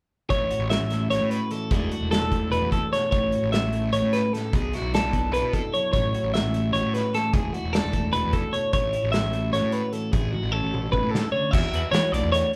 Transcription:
0.30 A1 A2 C#5, kick, closed hi-hat
0.51 F#4, closed hi-hat
0.59 A1
0.70 C#4 E5, snare, closed hi-hat
0.80 A1
0.90 A3, snare, closed hi-hat
1.10 A1 F#4 C#5, snare, closed hi-hat
1.20 A2
1.30 B4 C#5, closed hi-hat
1.51 E3 A4, closed hi-hat
1.71 E1 E3 A3 D4 F#4 G#4 A4, kick, closed hi-hat
1.91 F#4, closed hi-hat
2.01 E1
2.11 D4 A4, snare, closed hi-hat
2.21 E1
2.32 A3, kick, closed hi-hat
2.51 E1 F#4 B4, closed hi-hat
2.62 E2
2.72 A4, kick, closed hi-hat
2.93 B2 C#5, snare, closed hi-hat
3.11 A1 A2 C#5, kick, closed hi-hat
3.32 F#4, closed hi-hat
3.42 A1
3.52 C#4 E5, snare, closed hi-hat
3.63 A1
3.73 A3, closed hi-hat
3.93 A1 C#5, closed hi-hat
4.02 A2
4.13 B4, snare, closed hi-hat
4.33 A2 A4, snare, closed hi-hat
4.53 B1 B2 G#4, kick, closed hi-hat
4.73 E4 F#4, snare, closed hi-hat
4.82 B1
4.93 D4 A4, snare, closed hi-hat
5.02 B1
5.13 B3, kick, closed hi-hat
5.31 B1 E4 B4, closed hi-hat
5.42 B2
5.53 A4, kick, closed hi-hat
5.73 F#3 C#5, closed hi-hat
5.93 A1 A2 C#5, kick, closed hi-hat
6.14 F#4, closed hi-hat
6.23 A1
6.34 C#4 E5, snare, closed hi-hat
6.42 A1
6.54 A3, closed hi-hat
6.73 A1 F#4 C#5, closed hi-hat
6.82 A2
6.94 B4 C#5, snare, closed hi-hat
7.14 E3 A4, snare, closed hi-hat
7.33 E1 E3 G#4, kick, closed hi-hat
7.54 E4 F#4, closed hi-hat
7.64 E1 F#4
7.73 D4 A4, snare, closed hi-hat
7.84 E1
7.93 A3, kick, closed hi-hat
8.13 E1 F#4 B4, closed hi-hat
8.24 E2
8.33 A4, kick, closed hi-hat
8.53 B2 C#5, closed hi-hat
8.73 A1 A2 C#5, kick, closed hi-hat
8.93 E4, closed hi-hat
9.03 A1 F#4
9.12 C#4 E5, snare, closed hi-hat
9.23 A1
9.33 A3, closed hi-hat
9.53 A1 F#4 C#5, snare, closed hi-hat
9.62 A2
9.72 B4 C#5, closed hi-hat
9.93 E3 A4, closed hi-hat
10.12 A1 A2 G#4, kick, closed hi-hat
10.32 F#4, high tom
10.43 A1
10.52 C#4 A4
10.63 A1
10.73 A3, mid tom
10.92 A1 B2 B4, kick
11.03 A2
11.11 C#3 A4, snare
11.32 D3 C#5
11.51 E2 E3 F#4 E5, kick, crash
11.73 E2 B4, closed hi-hat
11.91 E3 F#4 C#5, snare, closed hi-hat
12.12 B1 A3 D4 D5, closed hi-hat
12.23 E2
12.32 F#4 C#5, closed hi-hat

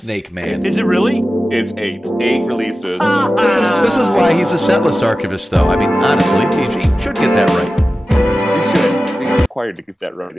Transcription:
0.43 G2 G3 A#3 C4 F4 A4
2.04 G2 G3 A#3 C4 F4 A4
3.00 A2 G3 C4 D4 B4
4.13 A2 G3 C4 D4 B4
4.60 A2 G3 C4 D4 B4
5.54 G2 G3 A#3 C4 F4 A4, kick, closed hi-hat
6.20 cross-stick, snare, closed hi-hat
6.52 closed hi-hat
6.83 kick, closed hi-hat
7.15 G2 G3 A#3 C4 F4 A4, closed hi-hat
7.48 cross-stick, snare, closed hi-hat
7.78 kick
8.10 A2 G3 C4 D4 B4, kick, closed hi-hat
8.75 cross-stick, snare, closed hi-hat
9.07 closed hi-hat
9.23 A2 G3 C4 D4 B4
9.38 kick, snare

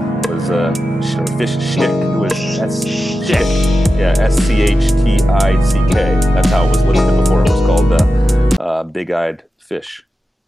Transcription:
Already playing: C#3 E3 F#3 G#3 A#3 C#4 E4 G#4 A#4 C#5 D#5 F#5
0.24 cross-stick, closed hi-hat
0.75 closed hi-hat
1.27 closed hi-hat
1.76 F#3 C#4 E4 G#4 A#4
1.81 D#5
2.30 cross-stick, closed hi-hat
2.82 closed hi-hat
3.32 F#1 A#2 E3 F#3 C#4 E4 G#4 A#4, kick, closed hi-hat, crash
3.37 D#5
3.64 closed hi-hat
3.85 F#1, kick, closed hi-hat
4.15 closed hi-hat
4.37 snare, closed hi-hat
4.67 closed hi-hat
4.89 closed hi-hat
5.19 closed hi-hat
5.40 D#5, closed hi-hat
5.70 closed hi-hat
5.90 F#1 F#3 C#4 E4 G#4 A#4, kick, closed hi-hat
5.95 F#5
6.22 closed hi-hat
6.44 snare, closed hi-hat
6.74 closed hi-hat
6.93 F#3 C#4 E4 G#4
6.97 A#4 D#5
7.26 closed hi-hat
7.45 G#1 B2 G#3 D#4 F#4 A#4, kick, closed hi-hat
7.50 B4
7.77 closed hi-hat
7.99 G#1, kick, closed hi-hat
8.29 closed hi-hat
8.51 snare, closed hi-hat

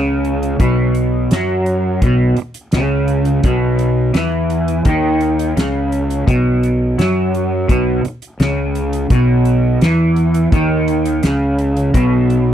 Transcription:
Already playing: C#2 C#3
0.25 closed hi-hat
0.43 closed hi-hat
0.60 B1 B2, kick, closed hi-hat
0.95 closed hi-hat
1.31 F#2 F#3, snare, closed hi-hat
1.66 closed hi-hat
2.02 B1 B2, kick, closed hi-hat
2.37 muted fingered electric bass stroke, muted clean electric guitar stroke, closed hi-hat
2.54 closed hi-hat
2.72 C#2 C#3, snare, closed hi-hat
3.08 closed hi-hat
3.25 closed hi-hat
3.44 B1 B2, kick, closed hi-hat
3.79 closed hi-hat
4.14 E2 E3, snare, closed hi-hat
4.50 closed hi-hat
4.68 closed hi-hat
4.85 D#2 D#3, kick, closed hi-hat
5.21 closed hi-hat
5.39 closed hi-hat
5.57 C#2 C#3, snare, closed hi-hat
5.92 closed hi-hat
6.10 closed hi-hat
6.27 B1 B2, kick, closed hi-hat
6.63 closed hi-hat
6.98 F#2 F#3, snare, closed hi-hat
7.35 closed hi-hat
7.68 B1 B2, kick, closed hi-hat
8.05 muted fingered electric bass stroke, muted clean electric guitar stroke, closed hi-hat
8.22 closed hi-hat
8.40 C#2 C#3, snare, closed hi-hat
8.75 closed hi-hat
8.93 closed hi-hat
9.10 B1 B2, kick, closed hi-hat
9.45 closed hi-hat
9.81 E2 E3, snare, closed hi-hat
10.16 closed hi-hat
10.34 closed hi-hat
10.52 D#2 D#3, kick, closed hi-hat
10.88 closed hi-hat
11.05 closed hi-hat
11.23 C#2 C#3, snare, closed hi-hat
11.58 closed hi-hat
11.77 closed hi-hat
11.94 B1 B2, kick, closed hi-hat
12.30 closed hi-hat

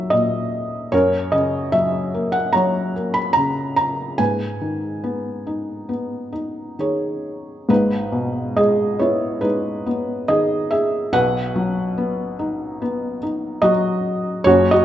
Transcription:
Already playing: D#2 A#2 D#3 F#3 E5
0.10 A#2 D#5
0.92 F#2 A#4 C#5
1.32 C#3 D#5
1.72 F#3 E5
2.14 A#3
2.32 F#5
2.53 F#3 C#5 A#5
2.96 A#3
3.14 B5
3.33 C#3 A#5
3.76 A#5
4.18 G#2 B4 G#5
4.61 D#3
5.04 B3
5.47 D#4
5.89 B3
6.33 D#4
6.79 D#3 G#4 C#5
7.69 G#1 G#2 D#4 B4
8.12 B2
8.56 G#3 G#4 D#5
8.99 B3 E4 C#5
9.41 G#3 D#4 B4
9.86 B3
10.28 D#3 G#4 D#5
10.71 G#4 E5
11.13 B1 B2 B4 F#5
11.56 F#3
11.98 B3
12.39 D#4
12.82 B3
13.23 D#4
13.62 F#3 F#4 D#5
14.44 F#1 F#2 F#4 C#5
14.71 F#4 D#5

